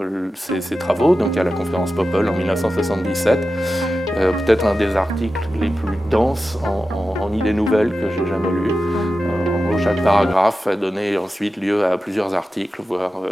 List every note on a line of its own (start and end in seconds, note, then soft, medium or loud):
0.49 4.08 F2 medium
0.49 0.83 C4 medium
0.73 0.97 C5 medium
0.98 1.17 G4 medium
0.98 1.47 G#4 medium
1.25 1.43 C4 medium
1.50 1.68 G4 medium
1.50 2.02 G#4 medium
1.76 2.11 G#3 medium
2.01 2.54 C5 medium
2.27 2.45 F4 medium
2.53 2.71 G#3 medium
2.53 3.04 A#4 medium
2.79 2.96 G#4 medium
3.05 3.22 C4 medium
3.05 3.53 C5 medium
3.30 3.65 G#4 medium
3.57 4.04 C5 medium
3.82 3.99 C4 medium
4.07 7.68 D#2 medium
4.07 4.24 G#4 medium
4.07 4.55 D#5 medium
4.33 4.50 C#4 medium
4.59 4.93 A#4 medium
4.59 5.07 D#5 medium
5.10 5.27 A#3 medium
5.36 5.53 A#4 medium
5.61 5.78 A#3 medium
5.87 6.04 G#4 medium
6.13 6.48 A#3 medium
6.65 6.82 F4 medium
6.90 7.07 A#3 medium
7.15 7.33 F4 medium
7.41 7.58 C4 medium
7.67 10.33 F2 medium
7.67 8.01 C4 medium
7.67 9.73 F4 medium
7.92 8.20 C5 medium
8.18 8.35 G4 medium
8.18 8.68 G#4 medium
8.44 8.61 C4 medium
8.69 8.86 G4 medium
8.69 9.16 G#4 medium
8.95 9.29 G#3 medium
9.19 9.73 C5 medium
9.46 9.63 F4 medium
9.71 9.89 G#3 medium
9.71 10.33 G4 medium
9.71 9.97 D#5 medium
9.97 10.14 G#4 medium
9.97 10.24 D#5 medium
10.22 10.33 C4 medium
10.22 10.33 F5 medium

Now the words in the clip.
ses, travaux, donc à la conférence Popol en 1977. Peut-être un des articles les plus denses en, en idées nouvelles que j'ai jamais lu. En gros, chaque paragraphe a donné ensuite lieu à plusieurs articles, voire